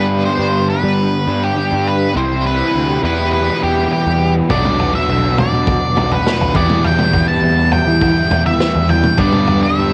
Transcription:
0.00 0.26 G2 loud
0.00 1.25 G2 medium
0.00 1.25 D3 medium
0.00 1.25 G3 medium
0.00 1.27 B3 loud
0.00 1.26 D4 medium
0.00 1.25 G4 loud
0.00 0.25 B4 medium
0.25 0.69 C5 medium
0.39 0.73 G2 medium
0.69 1.45 B4 loud
0.83 1.06 G3 medium
1.26 1.50 G2 medium
1.26 1.54 G2 medium
1.26 1.55 D3 medium
1.26 1.55 G3 medium
1.26 1.57 B3 medium
1.26 1.54 D4 medium
1.26 1.54 G4 medium
1.43 1.88 G4 medium
1.56 2.13 G2 medium
1.56 2.13 D3 medium
1.56 2.13 G3 medium
1.56 2.16 B3 medium
1.56 2.14 D4 medium
1.56 2.14 G4 medium
1.72 2.06 G2 medium
1.87 2.16 B4 medium
2.15 2.61 C2 loud
2.15 3.01 C3 medium
2.15 3.02 E3 medium
2.15 3.02 G3 medium
2.15 3.02 C4 loud
2.15 3.02 E4 medium
2.15 3.02 G4 loud
2.15 2.43 C5 medium
2.46 3.00 B4 medium
2.74 2.97 D2 medium
3.02 4.48 E2 medium
3.02 3.49 E2 medium
3.02 4.48 B2 medium
3.02 4.48 E3 medium
3.02 4.48 G3 loud
3.02 4.51 B3 medium
3.02 4.49 E4 medium
3.02 4.49 G4 medium
3.02 3.32 B4 medium
3.33 3.60 B4 medium
3.63 3.85 E2 medium
3.63 3.92 G4 medium
3.93 4.33 G4 medium
4.06 4.40 E2 medium
4.49 4.95 B1 loud
4.49 5.94 B2 medium
4.49 5.95 F#3 medium
4.49 5.96 B3 medium
4.49 5.96 D4 medium
4.49 5.94 F#4 medium
4.49 4.95 D5 medium
4.49 kick loud
4.49 floor tom medium
4.65 mid tom medium
4.80 floor tom medium
4.95 5.39 E5 medium
5.09 5.43 B1 medium
5.38 6.14 D5 loud
5.38 floor tom medium
5.38 mid tom medium
5.53 5.76 B2 medium
5.67 kick loud
5.67 floor tom medium
5.95 6.20 B1 medium
5.95 6.23 B2 medium
5.95 6.23 F#3 medium
5.95 6.25 B3 medium
5.95 6.25 D4 medium
5.95 6.24 F#4 medium
5.95 floor tom medium
5.95 mid tom medium
6.11 6.57 B4 medium
6.11 floor tom medium
6.24 6.53 B2 medium
6.24 6.53 F#3 medium
6.24 6.54 B3 medium
6.24 6.55 D4 medium
6.24 6.54 F#4 medium
6.24 snare medium
6.41 6.53 B1 medium
6.41 floor tom medium
6.53 7.99 E2 medium
6.53 7.23 E2 medium
6.53 7.99 B2 medium
6.53 8.01 E3 medium
6.53 8.01 G3 medium
6.53 9.20 B3 loud
6.53 8.02 E4 loud
6.53 8.02 G4 loud
6.53 6.86 D5 loud
6.53 kick loud
6.53 floor tom medium
6.70 mid tom medium
6.84 7.25 G5 loud
6.84 floor tom medium
6.99 mid tom medium
7.13 kick medium
7.13 floor tom medium
7.28 7.72 A5 medium
7.43 7.77 E2 medium
7.72 8.42 G5 loud
7.72 floor tom medium
7.87 8.10 E3 medium
8.00 8.29 E2 medium
8.00 8.29 B2 medium
8.00 8.30 E3 medium
8.00 8.30 G3 medium
8.00 8.30 E4 medium
8.00 8.29 G4 medium
8.00 kick loud
8.00 floor tom medium
8.29 8.54 E2 loud
8.29 8.88 E2 medium
8.29 8.88 B2 medium
8.29 9.18 E3 medium
8.29 9.18 G3 medium
8.29 9.19 E4 medium
8.29 9.19 G4 medium
8.29 floor tom medium
8.29 mid tom medium
8.46 8.91 E5 loud
8.46 floor tom medium
8.60 snare medium
8.74 9.10 E2 medium
8.74 floor tom medium
8.89 9.20 G5 loud
8.89 floor tom medium
9.04 mid tom medium
9.17 9.93 G2 medium
9.17 9.64 G2 loud
9.17 9.93 D3 medium
9.17 9.93 G3 medium
9.17 9.93 B3 medium
9.17 9.93 D4 medium
9.17 9.93 G4 medium
9.17 9.63 D5 loud
9.17 kick loud
9.17 floor tom medium
9.33 mid tom medium
9.47 floor tom medium
9.63 9.93 E5 medium
9.79 9.93 G2 medium

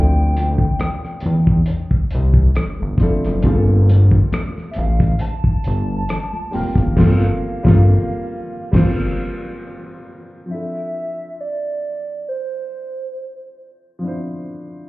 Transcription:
0.00 0.66 D2 loud
0.00 2.98 F3 medium
0.00 2.99 C4 medium
0.00 3.01 D4 medium
0.00 3.02 E4 medium
0.00 3.46 G4 medium
0.00 1.45 A4 medium
0.00 1.49 G5 loud
0.16 muted conga soft
0.37 closed hi-hat medium
0.37 high conga medium
0.58 kick medium
0.80 cross-stick loud
0.80 closed hi-hat medium
0.80 muted conga soft
0.80 high conga medium
1.05 cross-stick soft
1.20 closed hi-hat medium
1.20 high conga medium
1.20 low conga medium
1.26 1.62 E2 medium
1.47 kick medium
1.66 closed hi-hat medium
1.90 2.00 C2 soft
1.90 kick medium
1.90 muted conga soft
2.11 closed hi-hat medium
2.15 2.51 C2 medium
2.34 kick medium
2.55 2.67 G1 soft
2.55 cross-stick medium
2.55 closed hi-hat medium
2.80 2.98 G1 medium
2.80 high conga soft
2.98 3.37 F3 medium
2.98 3.38 C4 medium
2.98 3.39 D4 medium
2.98 3.39 E4 medium
2.98 kick medium
2.98 closed hi-hat medium
3.02 3.40 A4 medium
3.02 high conga medium
3.24 3.42 F#1 medium
3.24 cross-stick soft
3.24 closed hi-hat soft
3.42 4.19 G1 loud
3.42 4.96 G3 medium
3.42 4.96 A#3 medium
3.42 4.97 C4 medium
3.42 4.98 F4 medium
3.42 kick loud
3.42 closed hi-hat medium
3.42 low conga medium
3.47 3.52 G#4 medium
3.53 5.01 A4 medium
3.68 muted conga soft
3.89 closed hi-hat medium
3.89 high conga medium
4.11 kick medium
4.32 cross-stick loud
4.32 closed hi-hat medium
4.32 muted conga soft
4.32 high conga medium
4.58 cross-stick soft
4.58 muted conga soft
4.71 4.79 E5 medium
4.71 closed hi-hat medium
4.76 5.15 A1 medium
4.76 5.21 F5 medium
4.76 high conga medium
4.76 low conga medium
5.00 kick medium
5.00 closed hi-hat soft
5.19 6.55 A5 loud
5.19 closed hi-hat medium
5.19 muted conga soft
5.44 5.53 G1 soft
5.44 kick medium
5.64 6.03 G1 medium
5.64 closed hi-hat medium
6.09 cross-stick medium
6.09 closed hi-hat medium
6.33 high conga medium
6.51 6.64 E1 soft
6.51 6.90 G3 medium
6.51 6.91 A#3 medium
6.51 6.91 C4 medium
6.51 6.92 F4 medium
6.51 6.70 G5 loud
6.51 open hi-hat soft
6.51 high conga medium
6.55 6.92 A#4 medium
6.70 6.80 G5 medium
6.76 6.93 E1 medium
6.76 10.07 F5 medium
6.76 kick medium
6.76 cross-stick soft
6.76 closed hi-hat soft
6.96 7.28 G1 loud
6.96 7.27 G3 medium
6.96 7.27 A#3 medium
6.96 7.28 C4 loud
6.96 7.29 F4 medium
6.96 7.29 A4 medium
6.96 kick medium
6.96 snare medium
6.96 crash medium
7.63 7.95 G1 loud
7.63 7.93 G3 medium
7.63 7.94 A#3 medium
7.63 7.94 C4 medium
7.63 7.95 F4 loud
7.63 kick loud
7.63 snare loud
7.67 7.96 A4 medium
8.72 9.04 G1 loud
8.72 9.03 G3 medium
8.72 9.03 A#3 medium
8.72 9.04 C4 medium
8.72 9.05 F4 medium
8.72 kick medium
8.72 snare medium
8.72 crash medium
8.76 9.05 C5 medium
10.46 13.97 F3 soft
10.46 13.98 C4 soft
10.50 13.99 D4 soft
10.50 14.00 E4 soft
10.50 11.42 E5 loud
10.54 14.01 A4 soft
11.40 12.30 D5 medium
12.29 13.60 C5 medium
13.99 14.88 F3 medium
13.99 14.88 C4 soft
14.03 14.88 D4 medium
14.03 14.88 E4 medium
14.08 14.88 C5 medium

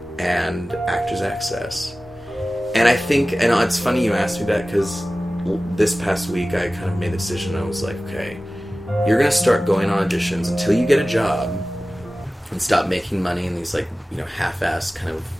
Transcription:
0.00 2.33 D#2 medium
0.00 1.20 A#3 soft
0.00 1.73 D#4 soft
0.00 0.68 A#4 medium
0.09 2.26 G4 soft
0.68 2.81 A#2 soft
0.68 2.82 A#4 medium
0.68 3.33 F5 medium
1.22 2.80 A#3 soft
1.74 2.80 D#4 soft
2.27 2.81 G4 soft
2.27 2.82 C5 soft
2.27 2.81 D#5 medium
2.78 4.77 F2 medium
2.78 3.79 G#4 medium
2.78 4.77 D5 medium
3.28 5.27 G#3 soft
3.79 5.79 D4 medium
3.79 4.78 G#4 medium
3.79 5.51 C5 medium
4.28 6.27 F4 soft
4.78 6.85 F2 medium
4.78 6.85 G#4 medium
4.78 6.85 D5 medium
5.29 6.85 G#3 medium
5.80 6.85 D4 medium
6.28 6.84 F4 soft
6.80 8.93 G2 medium
7.31 8.33 G3 soft
7.31 8.93 G4 medium
7.31 8.93 A#4 medium
7.81 9.89 D#4 medium
8.34 8.92 G3 soft
8.87 11.00 G#2 medium
8.87 10.42 C5 medium
8.87 12.24 F5 medium
9.39 12.24 F3 soft
9.90 11.00 D#4 soft
10.42 12.03 F4 soft
10.42 11.01 C5 medium
10.42 10.95 D#5 medium
10.96 12.24 A#2 medium
10.96 12.04 A#4 medium
10.96 12.24 D#5 medium
11.49 12.24 A#3 soft
12.04 12.24 F4 soft
12.04 12.24 A#4 soft
12.04 12.24 D5 soft

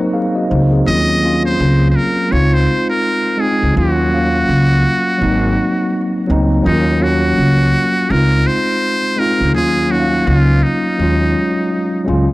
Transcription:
0.00 0.30 F#3 medium
0.00 0.31 A#3 medium
0.00 0.73 C4 medium
0.00 0.51 D#4 loud
0.00 0.11 F#4 medium
0.00 0.88 A#4 medium
0.00 0.13 C5 medium
0.13 0.35 G#4 medium
0.13 0.34 F5 medium
0.35 0.49 F#4 medium
0.35 0.49 D#5 medium
0.50 0.85 C#2 medium
0.50 0.71 D#4 medium
0.50 0.71 C5 medium
0.72 1.07 C4 medium
0.72 1.06 G#4 medium
0.85 1.55 D#2 loud
0.85 1.14 F#3 medium
0.85 1.15 A#3 medium
0.85 1.16 C#4 medium
0.85 1.41 D#5 loud
0.90 1.17 F4 medium
1.21 2.29 F#3 medium
1.21 2.29 A#3 medium
1.21 2.30 C#4 medium
1.26 2.31 F4 medium
1.45 1.87 C5 loud
1.60 1.93 C#2 loud
1.90 1.97 C5 medium
1.96 2.33 A#4 medium
2.29 2.66 C#2 loud
2.29 3.19 G#3 medium
2.29 3.20 C4 medium
2.29 3.21 D#4 medium
2.29 2.55 C#5 medium
2.34 3.22 F4 medium
2.54 2.89 C5 loud
2.90 3.42 A#4 medium
3.37 3.67 G#3 medium
3.37 3.68 C4 medium
3.37 3.69 D#4 medium
3.37 3.76 G#4 medium
3.42 3.69 G#4 medium
3.62 3.75 C#2 medium
3.73 4.44 D#2 loud
3.73 4.03 F#3 medium
3.73 4.04 A#3 medium
3.73 4.04 C#4 medium
3.77 4.05 F4 medium
3.77 6.25 F#4 medium
4.09 5.17 F#3 medium
4.09 5.18 A#3 medium
4.09 5.19 C#4 medium
4.14 5.20 F5 medium
4.49 4.82 C#2 loud
5.18 5.55 G#1 loud
5.18 6.09 F#3 medium
5.18 6.09 A#3 medium
5.18 6.10 C4 medium
5.23 6.11 D#4 medium
6.27 6.63 C#2 loud
6.27 6.56 F#3 medium
6.27 6.57 A#3 medium
6.27 6.58 C4 medium
6.31 6.59 D#4 loud
6.62 7.33 D#2 loud
6.62 6.92 F#3 medium
6.62 6.93 A#3 medium
6.62 6.94 C#4 medium
6.67 7.04 D#4 medium
6.67 6.94 F4 medium
6.98 8.06 F#3 medium
6.98 8.07 A#3 medium
6.98 8.08 C#4 medium
7.03 8.09 F#4 medium
7.03 8.12 F#4 loud
7.38 7.72 C#2 loud
8.09 8.44 C#2 loud
8.09 8.98 G#3 medium
8.09 8.99 C4 medium
8.09 9.00 D#4 medium
8.09 8.48 A#4 loud
8.13 9.01 F4 medium
8.47 9.21 C5 loud
9.16 9.45 G#3 medium
9.16 9.46 C4 medium
9.16 9.47 D#4 medium
9.16 9.54 A#4 medium
9.21 9.48 F4 medium
9.40 9.55 C#2 medium
9.53 10.23 D#2 loud
9.53 9.82 F#3 medium
9.53 9.83 A#3 medium
9.53 9.83 C#4 medium
9.53 9.92 G#4 loud
9.58 9.84 F4 medium
9.88 10.96 F#3 medium
9.88 10.97 A#3 medium
9.88 10.98 C#4 medium
9.88 10.29 F#4 medium
9.93 9.99 D#4 medium
10.00 11.02 F5 medium
10.27 10.61 C#2 loud
10.27 10.65 F4 medium
10.63 12.07 D#4 medium
10.98 11.33 D#2 loud
10.98 11.88 F#3 medium
10.98 11.88 G#3 medium
10.98 11.89 C#4 medium
11.03 11.90 F4 medium
12.04 12.33 C#2 medium
12.04 12.33 F#3 medium
12.04 12.33 G#3 medium
12.04 12.33 C#4 medium
12.09 12.33 F4 loud

